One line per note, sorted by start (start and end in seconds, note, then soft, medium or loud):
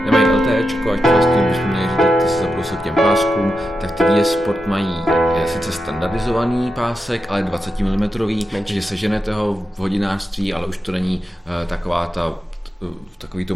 0.00 1.00 A2 medium
0.00 1.00 E3 medium
0.00 0.12 C4 medium
0.00 0.12 A4 medium
0.00 1.05 B4 medium
0.00 0.13 C5 medium
0.12 0.99 C4 medium
0.12 0.99 A4 medium
0.12 0.99 C5 medium
1.04 5.04 E2 soft
1.04 5.04 B2 soft
1.04 1.93 E4 medium
1.04 1.94 G#4 medium
1.04 1.94 B4 medium
1.98 2.91 E4 medium
1.98 2.92 G#4 soft
1.98 2.92 B4 medium
2.97 3.94 E4 medium
2.97 3.94 G#4 medium
2.97 3.95 C#5 medium
4.00 5.02 E4 medium
4.00 5.02 G#4 soft
4.00 5.02 B4 medium
5.07 10.02 E2 soft
5.07 10.00 E4 soft
5.07 10.02 G#4 soft
5.07 10.04 B4 soft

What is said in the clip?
Nemají LTE, ať vlastně bychom měli říct, ty se zabrousil k těm páskům, tak ty GS Sport mají je sice standardizovaný pásek, ale 20 mm, takže seženete ho v hodinářství, ale už to není uh, taková ta uh, takový to